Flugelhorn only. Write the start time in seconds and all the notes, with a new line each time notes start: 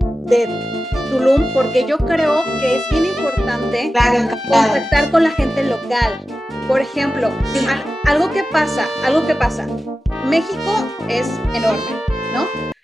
6.03 D4
6.30 F#4
6.51 G4
6.76 G4
6.99 D4
7.21 F#4
7.43 G4
7.64 D#4
7.86 F#4
8.05 G4
8.30 A4
8.52 A#4
10.10 D#4
10.33 F#4
10.53 D#4
10.78 G4
10.99 D#4
11.06 F#4
11.13 F#4
11.27 F#4
11.45 D#4
11.70 A4
11.88 A#4
12.09 A4